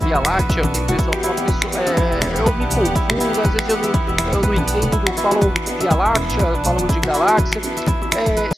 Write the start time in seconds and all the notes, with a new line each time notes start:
Already playing: B3 D4 F#4 B4 E5
0.00 E4, kick, closed hi-hat, high conga, shaker
0.14 E1 E5, high bongo, shaker
0.25 B4, finger snap, open hi-hat, muted conga, shaker
0.39 B1 B4, kick, closed hi-hat, shaker
0.49 E5, kick, closed hi-hat, muted conga, shaker
0.63 D4, low bongo, high conga, shaker
0.74 open hi-hat, muted conga, shaker
0.88 D1 F#4, closed hi-hat, low conga, shaker
0.99 E3 E4 G4 F#5, kick, closed hi-hat, shaker
1.12 G4, finger snap, muted conga, high conga, shaker
1.23 E4, open hi-hat, shaker
1.37 closed hi-hat, high bongo, muted conga, shaker
1.48 E1 B4, kick, closed hi-hat, high conga, shaker
1.62 finger snap, muted conga, shaker
1.72 open hi-hat, high bongo, shaker
1.86 E5, closed hi-hat, low bongo, muted conga, shaker
1.97 E4, kick, closed hi-hat, high conga, shaker
2.11 E1 E5, shaker
2.21 E4, finger snap, open hi-hat, low bongo, muted conga, low conga, shaker
2.36 B1, closed hi-hat, shaker
2.46 B4, kick, closed hi-hat, muted conga, high conga, shaker
2.60 D4, shaker
2.70 open hi-hat, muted conga, low conga, shaker
2.85 D1, closed hi-hat, high conga, shaker
2.95 E4, kick, closed hi-hat, shaker
3.09 G4, finger snap, muted conga, high conga, low conga, shaker
3.20 E4, open hi-hat, shaker
3.33 closed hi-hat, muted conga, shaker
3.44 E1 B4, kick, closed hi-hat, high conga, shaker
3.59 finger snap, muted conga, shaker
3.69 open hi-hat, high bongo, shaker
3.83 E5, closed hi-hat, muted conga, shaker
3.94 E4, kick, closed hi-hat, high conga, shaker
4.07 E1 E5, high bongo, shaker
4.18 E4, finger snap, open hi-hat, muted conga, shaker
4.32 B1, kick, closed hi-hat, shaker
4.43 B4, kick, closed hi-hat, muted conga, shaker
4.56 D4, low bongo, high conga, shaker
4.67 open hi-hat, muted conga, shaker
4.82 D1, closed hi-hat, low conga, shaker
4.92 D4 E4, kick, closed hi-hat, shaker
5.07 F#4, finger snap, muted conga, high conga, shaker
5.17 E4, open hi-hat, shaker
5.31 closed hi-hat, high bongo, muted conga, shaker
5.41 E1 B4, kick, closed hi-hat, high conga, shaker
5.56 finger snap, muted conga, shaker
5.66 open hi-hat, high bongo, shaker
5.80 E5, closed hi-hat, low bongo, muted conga, shaker
5.91 E4, kick, closed hi-hat, high conga, shaker
6.05 E1 E5, shaker
6.15 E4, finger snap, open hi-hat, low bongo, muted conga, low conga, shaker
6.29 B1, closed hi-hat, shaker
6.39 B4, kick, closed hi-hat, muted conga, high conga, shaker
6.54 D4, shaker
6.64 open hi-hat, muted conga, low conga, shaker
6.78 D1, closed hi-hat, high conga, shaker
6.89 E4, kick, closed hi-hat, low bongo, shaker
7.02 F#4, finger snap, muted conga, high conga, low conga, shaker
7.14 E4, open hi-hat, shaker
7.28 closed hi-hat, muted conga, shaker
7.37 E1 B4, kick, closed hi-hat, high conga, shaker
7.52 finger snap, muted conga, shaker
7.63 open hi-hat, high bongo, low bongo, shaker
7.77 E5, closed hi-hat, muted conga, shaker
7.86 E4, kick, closed hi-hat, high conga, shaker
8.02 E5, high bongo, shaker
8.11 E4, finger snap, open hi-hat, muted conga, high conga, shaker
8.26 D1, kick, closed hi-hat, shaker
8.37 B4, closed hi-hat, muted conga, shaker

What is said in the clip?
Via Láctea, tem pessoal que fala, pessoal, é, eu me confundo, às vezes eu não, eu não entendo, falam Via Láctea, falam de galáxia. É,